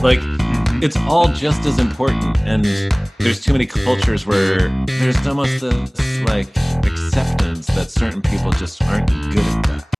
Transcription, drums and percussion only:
0.11 kick, closed hi-hat
0.39 closed hi-hat
0.54 closed hi-hat
0.67 kick, clap, closed hi-hat
0.82 closed hi-hat
0.95 closed hi-hat
1.10 closed hi-hat
1.24 kick, closed hi-hat
1.38 closed hi-hat
1.51 kick, clap, closed hi-hat
1.66 closed hi-hat
1.79 kick, clap, closed hi-hat
1.94 closed hi-hat
2.07 closed hi-hat
2.21 closed hi-hat
2.35 kick, closed hi-hat
2.64 open hi-hat
2.77 closed hi-hat
2.91 kick, clap, closed hi-hat
3.05 closed hi-hat
3.20 open hi-hat
3.34 closed hi-hat
3.47 kick, closed hi-hat
3.62 closed hi-hat
3.76 kick, open hi-hat
3.90 closed hi-hat
4.03 kick, clap, closed hi-hat
4.18 closed hi-hat
4.31 open hi-hat
4.46 closed hi-hat
4.60 kick, closed hi-hat
4.88 open hi-hat
5.03 closed hi-hat
5.15 kick, clap, closed hi-hat
5.31 closed hi-hat
5.44 open hi-hat
5.58 closed hi-hat
5.71 kick, closed hi-hat
5.86 closed hi-hat
5.99 kick, clap, open hi-hat
6.14 closed hi-hat
6.28 kick, clap, closed hi-hat
6.43 closed hi-hat
6.56 open hi-hat
6.70 closed hi-hat
6.83 kick, closed hi-hat
7.12 open hi-hat
7.27 closed hi-hat
7.40 kick, clap, closed hi-hat
7.55 closed hi-hat
7.67 open hi-hat
7.82 closed hi-hat
7.96 kick, closed hi-hat
8.11 closed hi-hat
8.24 kick, open hi-hat
8.38 closed hi-hat
8.52 kick, clap, closed hi-hat
8.68 closed hi-hat
8.81 open hi-hat
8.95 closed hi-hat
9.08 kick, closed hi-hat
9.23 closed hi-hat
9.36 open hi-hat
9.50 closed hi-hat
9.64 kick, clap, closed hi-hat
9.79 closed hi-hat

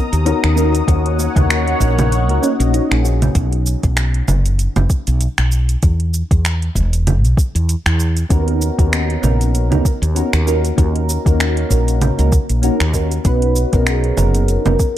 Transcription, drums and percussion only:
0.13 closed hi-hat, shaker
0.26 closed hi-hat, shaker
0.44 finger snap, closed hi-hat
0.57 shaker
0.75 closed hi-hat, shaker
0.88 kick, closed hi-hat, shaker
1.06 closed hi-hat
1.19 shaker
1.36 kick, closed hi-hat, low conga, shaker
1.50 finger snap, closed hi-hat, shaker
1.68 closed hi-hat
1.80 kick, shaker
1.99 closed hi-hat, low conga, shaker
2.12 closed hi-hat, shaker
2.29 closed hi-hat
2.43 shaker
2.60 closed hi-hat, shaker
2.74 closed hi-hat, shaker
2.92 finger snap, closed hi-hat
3.05 shaker
3.22 closed hi-hat, low conga, shaker
3.35 kick, closed hi-hat, shaker
3.53 closed hi-hat
3.66 shaker
3.83 kick, closed hi-hat, shaker
3.97 finger snap, closed hi-hat, shaker
4.14 closed hi-hat
4.28 low conga, shaker
4.46 closed hi-hat, shaker
4.59 closed hi-hat, shaker
4.76 closed hi-hat, low conga, shaker
4.90 kick, shaker
5.07 closed hi-hat, shaker
5.21 closed hi-hat, shaker
5.38 finger snap, closed hi-hat, shaker
5.52 shaker
5.69 closed hi-hat, shaker
5.83 kick, closed hi-hat, shaker
6.00 closed hi-hat
6.14 shaker
6.31 kick, closed hi-hat, shaker
6.45 finger snap, closed hi-hat, shaker
6.62 closed hi-hat
6.75 kick, shaker
6.93 closed hi-hat, shaker
7.07 closed hi-hat, low conga, shaker
7.25 closed hi-hat, shaker
7.37 kick, shaker
7.56 closed hi-hat, shaker
7.69 closed hi-hat, shaker
7.86 finger snap, closed hi-hat, shaker
8.00 shaker
8.17 closed hi-hat, shaker
8.30 kick, closed hi-hat, shaker
8.48 closed hi-hat
8.62 shaker
8.79 kick, closed hi-hat, shaker
8.93 finger snap, closed hi-hat, shaker
9.10 closed hi-hat
9.23 low conga, shaker
9.41 closed hi-hat, shaker
9.55 closed hi-hat, shaker
9.72 closed hi-hat, low conga, shaker
9.85 kick, shaker
10.03 closed hi-hat, shaker
10.16 closed hi-hat, shaker
10.33 finger snap, closed hi-hat, shaker
10.47 shaker
10.65 closed hi-hat, shaker
10.78 kick, closed hi-hat, shaker
10.96 closed hi-hat
11.09 shaker
11.26 kick, closed hi-hat, shaker
11.40 finger snap, closed hi-hat, shaker
11.57 closed hi-hat
11.71 kick, shaker
11.88 closed hi-hat, shaker
12.01 closed hi-hat, low conga, shaker
12.19 closed hi-hat, shaker
12.32 kick, shaker
12.49 closed hi-hat, shaker
12.63 closed hi-hat, shaker
12.80 finger snap, closed hi-hat, shaker
12.94 kick, shaker
13.12 closed hi-hat, shaker
13.25 kick, closed hi-hat, shaker
13.42 closed hi-hat
13.56 shaker
13.73 kick, closed hi-hat, shaker
13.87 finger snap, closed hi-hat, shaker
14.04 closed hi-hat
14.17 low conga, shaker
14.35 closed hi-hat, shaker
14.48 closed hi-hat, shaker
14.66 closed hi-hat, low conga, shaker
14.79 kick, shaker

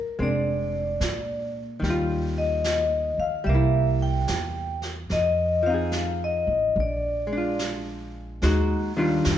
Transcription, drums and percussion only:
0.19 brush sweep
1.01 snare, hi-hat pedal
1.83 brush sweep, snare
2.64 snare, hi-hat pedal
3.46 brush sweep
4.28 snare, hi-hat pedal
4.82 snare
5.09 brush sweep, snare
5.92 snare, hi-hat pedal
6.75 brush sweep
7.59 snare, hi-hat pedal
8.42 brush sweep, snare
9.25 snare, hi-hat pedal

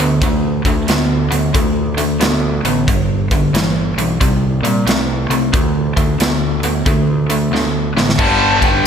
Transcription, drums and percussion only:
0.22 kick, closed hi-hat
0.65 kick, closed hi-hat
0.88 snare, closed hi-hat
1.32 closed hi-hat
1.55 kick, closed hi-hat
1.98 closed hi-hat
2.21 snare, closed hi-hat
2.65 closed hi-hat
2.88 kick, closed hi-hat
3.31 kick, closed hi-hat
3.55 snare, closed hi-hat
3.98 closed hi-hat
4.21 kick, closed hi-hat
4.65 closed hi-hat
4.88 snare, closed hi-hat
5.31 closed hi-hat
5.54 kick, closed hi-hat
5.97 kick, closed hi-hat
6.20 snare, closed hi-hat
6.63 closed hi-hat
6.86 kick, closed hi-hat
7.30 closed hi-hat
7.55 snare
7.97 snare
8.09 snare
8.19 kick, crash
8.62 kick, ride

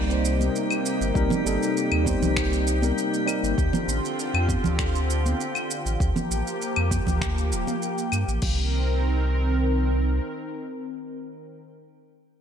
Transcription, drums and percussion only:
0.10 shaker
0.25 shaker
0.41 high conga, shaker
0.56 shaker
0.71 claves, shaker
0.86 shaker
1.02 shaker
1.15 kick, shaker
1.30 high conga, low conga, shaker
1.47 shaker
1.63 shaker
1.77 shaker
1.92 claves
2.06 kick, high conga, shaker
2.23 low conga, shaker
2.37 finger snap, kick, shaker
2.53 shaker
2.67 shaker
2.82 high conga, shaker
2.98 shaker
3.14 shaker
3.28 claves, shaker
3.44 shaker
3.58 kick, shaker
3.73 high conga, low conga, shaker
3.89 shaker
4.05 shaker
4.19 shaker
4.35 claves
4.49 kick, high conga, shaker
4.64 low conga, shaker
4.79 finger snap, kick, shaker
4.96 shaker
5.10 shaker
5.26 high conga, shaker
5.41 shaker
5.55 claves, shaker
5.71 shaker
5.86 shaker
6.00 kick, shaker
6.16 high conga, low conga, shaker
6.31 shaker
6.48 shaker
6.62 shaker
6.76 claves
6.91 kick, high conga, shaker
7.07 kick, low conga, shaker
7.21 finger snap, kick, shaker
7.38 shaker
7.52 shaker
7.67 high conga, shaker
7.82 shaker
7.98 shaker
8.12 claves, shaker
8.29 shaker
8.42 kick, crash

